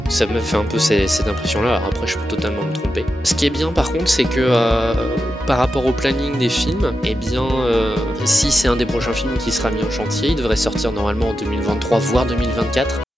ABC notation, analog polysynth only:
X:1
M:4/4
L:1/16
Q:1/4=129
K:Ebm
V:1 name="Analog polysynth"
A2 B4 d2 e2 e2 d3 c | B2 B2 d4 z8 | B2 =B4 d4 ^d6 | ^d2 =B12 z2 |
A2 B4 d2 e2 e2 d3 c | B2 B2 c4 z8 | A2 B4 d2 e2 e2 d3 c |]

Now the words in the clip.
Ça me fait un peu cette impression-là. Après, je peux totalement me tromper. Ce qui est bien, par contre, c'est que euh, par rapport au planning des films, eh bien, si c'est un des prochains films qui sera mis en chantier, il devrait sortir normalement en 2023, voire 2024.